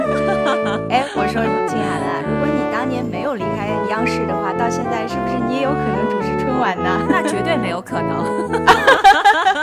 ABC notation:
X:1
M:2/4
L:1/16
Q:"Swing" 1/4=107
K:D
V:1 name="Flugelhorn"
d6 z2 | F2 A2 F2 E2 | D6 z2 | [K:A] E2 B2 A2 G2 |
A2 =G2 =F2 F2 | F2 B2 A2 G A | G2 B2 F3 z | E2 B2 A2 G2 |]
V:2 name="Accordion"
z2 [A,DF]2 z2 [A,DF]2 | z2 [A,DF]2 z2 [A,DF]2 | z2 [A,DF]2 z2 [A,DF]2 | [K:A] z2 [A,CE]2 z2 [A,CE]2 |
z2 [A,=C=F]2 z2 [A,CF]2 | z2 [A,DF]2 z2 [A,DF]2 | z2 [G,B,E]2 z2 [G,B,E]2 | z2 [A,CE]2 z2 [A,CE]2 |]
V:3 name="Euphonium" clef=bass
A,6 z2 | D,2 F,2 D,2 C,2 | A,,6 z2 | [K:A] C,2 G,2 E,2 E,2 |
=F,2 E,2 =C,2 D,2 | D,2 G,2 F,2 E, F, | E,2 G,2 B,,3 z | C,2 G,2 E,2 E,2 |]
V:4 name="Tuba" clef=bass
D,,4 A,,,4 | D,,4 A,,,4 | D,,4 A,,,4 | [K:A] A,,,4 E,,4 |
=F,,,4 =C,,4 | D,,4 D,,4 | E,,4 B,,,4 | A,,,4 E,,4 |]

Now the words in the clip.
年！哎，我说静涵啊，如果你当年没有离开央视的话，到现在是不是你也有可能主持春晚呢？那绝对没有可能。